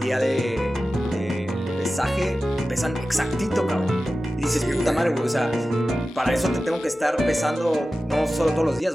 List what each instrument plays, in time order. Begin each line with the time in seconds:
Already playing: picked electric bass G#2, grand piano B2 B3 B4
0.02 high bongo, high conga, high timbale, long guiro, claves, maracas
0.20 grand piano D#3 D#4 F#4, alto saxophone A#4, high bongo, high conga, maracas
0.38 grand piano B2 B3 B4, high bongo, high conga, high timbale, short guiro, maracas
0.56 picked electric bass C#2, grand piano F3 F4 G#4, alto saxophone B4, high bongo, high conga, high timbale, short guiro, maracas
0.75 alto saxophone A#4, high bongo, high conga, low conga, high timbale, long guiro, claves, maracas
0.93 grand piano B2 B3 B4, alto saxophone G#4, high bongo, high conga, maracas
1.05 high bongo
1.11 picked electric bass F#2, grand piano F3 F4 G#4, high conga, high timbale, low timbale, short guiro, maracas
1.29 low bongo, high conga, high timbale, short guiro, claves, maracas
1.48 grand piano A#2 A#3 A#4, high bongo, high conga, long guiro, maracas
1.66 grand piano C#3 C#4 F4, alto saxophone A#4, high bongo, high conga, high timbale
1.85 high bongo, high conga, high timbale, short guiro, claves, maracas
2.03 picked electric bass C#2, grand piano C#3 C#4 F4, alto saxophone C#5, high bongo, high conga, short guiro, maracas
2.22 alto saxophone A#4, high bongo, high conga, high timbale, long guiro, maracas
2.40 grand piano C#3 C#4 F4, alto saxophone G#4, high conga, maracas
2.58 picked electric bass B1, high bongo, low bongo, high conga, high timbale, short guiro, claves, maracas
2.77 grand piano B2 B3 B4, high bongo, high conga, short guiro, maracas
2.95 high bongo, high conga, high timbale, long guiro, claves, maracas
3.14 grand piano D#3 D#4 F#4, alto saxophone A4, high bongo, high conga
3.32 grand piano B2 B3 B4, high bongo, high conga, high timbale, short guiro, maracas
3.51 picked electric bass F#2, grand piano D#3 D#4 F#4, alto saxophone B4, high bongo, high conga, high timbale, short guiro, maracas
3.69 alto saxophone A#4, high bongo, high conga, low conga, high timbale, long guiro, claves, maracas
3.88 grand piano B2 B3 B4, alto saxophone A4, high conga, low conga, maracas
4.06 picked electric bass A#1, grand piano D#3 D#4 F#4, high bongo, low bongo, high conga, high timbale, low timbale, short guiro, maracas
4.24 high bongo, high conga, high timbale, short guiro, claves, maracas
4.43 grand piano A#2 A#3 A#4, alto saxophone A4, high bongo, high conga, long guiro, maracas
4.60 grand piano D3 D4 F4, alto saxophone F4, high bongo, high conga, high timbale
4.80 high bongo, high conga, high timbale, short guiro, claves, maracas
4.97 picked electric bass A#2, grand piano D3 D4 F4, high bongo, high conga, short guiro, maracas
5.17 alto saxophone A4, high bongo, high conga, high timbale, long guiro, maracas
5.33 grand piano D3 D4 F4, alto saxophone A#4, high conga
5.53 picked electric bass A#2, high bongo, low bongo, high timbale, low timbale, short guiro, claves, maracas
5.70 grand piano A#2 A#3 A#4, alto saxophone A4, high bongo, high conga, short guiro, maracas
5.88 picked electric bass A#1, grand piano A#3 D4 F4, low bongo, high conga, high timbale, long guiro, claves, maracas
6.26 picked electric bass A#1, grand piano A#3 D4 F4, alto saxophone C5, low bongo, high conga, high timbale, long guiro, claves, maracas
6.44 picked electric bass A#1, grand piano A#3 D4 F4, alto saxophone A4, low bongo, high conga, high timbale, long guiro, claves, maracas
7.01 alto saxophone C5
7.18 picked electric bass A#1, grand piano A#3 D4 F4, alto saxophone D5, low bongo, high conga, high timbale, long guiro, claves, maracas
7.36 grand piano A#2 A#3 A#4, cowbell, high conga, long guiro, maracas
7.56 alto saxophone C5, high conga, maracas
7.73 grand piano D#3 D#4 D#5, cowbell, high conga, low agogo, short guiro, claves, maracas
7.92 picked electric bass A#1, cowbell, high conga, short guiro, maracas
8.10 grand piano A#2 A#3 A#4, alto saxophone D5, cowbell, high conga, low agogo, long guiro, maracas
8.28 grand piano D3 D4 D5, alto saxophone A#4, high conga, maracas
8.47 picked electric bass A#1, cowbell, high conga, low agogo, short guiro, claves, maracas
8.66 grand piano A#3 A#4 A#5, short guiro, maracas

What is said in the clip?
día de, del pesaje pesan exactito, cabrón. Y dices, puta madre, güey, o sea, para eso te tengo que estar pesando no solo todos los días,